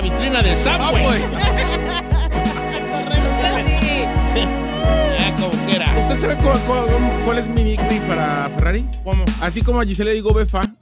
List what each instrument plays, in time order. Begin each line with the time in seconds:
0.07 string section D#3 A#3 C#4 F#4
0.41 string section D#3 G#3 B3 F#4, kick
0.92 string section D#3 G#3 B3 F#4, kick
1.09 snare
1.40 string section D#3 G#3 B3 F#4, kick
2.11 kick
2.32 string section D#3 G#3 B3 F#4
2.45 snare
3.13 string section D#3 A#3 C#4 F#4, kick
3.67 kick
3.81 string section D#3 A#3 C#4 F#4, snare
4.16 kick
4.82 string section D#3 A#3 C#4 F#4, kick
5.17 string section D#3 A#3 C#4 F#4, snare
5.38 snare
5.52 string section D#3 A#3 C#4 F#4, snare
5.72 snare
5.86 string section D#3 G#3 B3 F#4, kick, closed hi-hat
6.05 closed hi-hat
6.20 closed hi-hat
6.38 string section D#3 G#3 B3 F#4, kick, closed hi-hat
6.54 snare, closed hi-hat
6.74 closed hi-hat
6.86 string section D#3 G#3 B3 F#4, kick, closed hi-hat
7.08 closed hi-hat
7.22 closed hi-hat
7.42 closed hi-hat
7.57 kick, closed hi-hat
7.76 string section D#3 G#3 B3 F#4, closed hi-hat
7.90 snare, closed hi-hat
8.11 closed hi-hat
8.24 closed hi-hat
8.45 closed hi-hat
8.59 kick, closed hi-hat
8.78 closed hi-hat
8.93 closed hi-hat
9.12 kick, closed hi-hat
9.27 snare, closed hi-hat
9.47 closed hi-hat
9.61 kick, closed hi-hat
9.80 closed hi-hat
9.94 closed hi-hat
10.15 closed hi-hat
10.29 kick, closed hi-hat
10.48 closed hi-hat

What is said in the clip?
vitrina del Subway. Subway. Correcto. Sí. Ah, como que era. ¿Usted sabe cu- cu- cuál es mi nickname para Ferrari? ¿Cómo? Así como a Giselle le digo Befa,